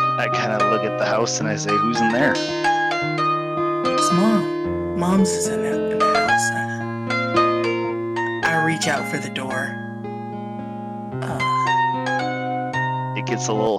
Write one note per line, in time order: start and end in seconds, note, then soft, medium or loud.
0.00 1.37 C3 medium
0.00 0.86 D#4 medium
0.00 0.58 D#5 medium
0.32 1.37 F#4 medium
0.59 1.37 C4 medium
0.59 1.12 D#5 medium
0.87 1.98 D#4 medium
1.40 3.00 D#3 medium
1.69 1.94 D#5 medium
1.95 2.48 F4 medium
1.95 2.07 G#5 medium
2.10 2.61 A#5 medium
2.20 2.35 C4 medium
2.35 3.02 D#4 soft
2.48 3.57 F4 medium
2.64 2.89 G#5 medium
2.91 3.16 F5 medium
3.02 6.26 D#3 medium
3.18 3.82 D#5 medium
3.57 4.10 F4 medium
3.84 3.98 C4 medium
3.84 4.36 D#5 medium
3.98 4.65 D#4 medium
4.10 5.18 F4 medium
4.64 6.26 F2 medium
5.18 6.23 A4 medium
5.45 6.23 A3 medium
5.72 6.23 D#4 medium
6.00 6.12 D#5 medium
6.15 6.26 F5 medium
6.25 7.86 A#2 medium
6.25 7.06 G#5 medium
6.80 7.33 F4 medium
7.07 7.85 C4 medium
7.07 7.35 F5 medium
7.34 8.42 F4 medium
7.34 7.61 D#5 medium
7.64 7.89 A#4 medium
7.88 9.48 A#2 medium
8.16 8.41 A#5 medium
8.42 9.47 G#4 medium
8.42 8.80 G#5 medium
8.70 10.31 G#3 medium
8.83 8.95 F#5 medium
8.96 9.47 C#4 soft
8.96 9.50 F5 medium
9.49 11.11 A#2 medium
9.49 10.54 G#5 medium
10.04 11.09 G#4 medium
10.32 11.13 G#3 soft
10.59 11.09 C#4 soft
11.12 12.71 C3 medium
11.40 11.66 C6 medium
11.66 12.70 F#4 medium
11.66 12.06 A#5 medium
11.94 12.71 C4 medium
12.06 12.19 G#5 medium
12.19 13.67 D#4 soft
12.19 12.73 F#5 medium
12.73 13.67 C3 medium
12.73 13.67 A#5 medium
13.28 13.67 F#4 medium
13.56 13.67 C4 medium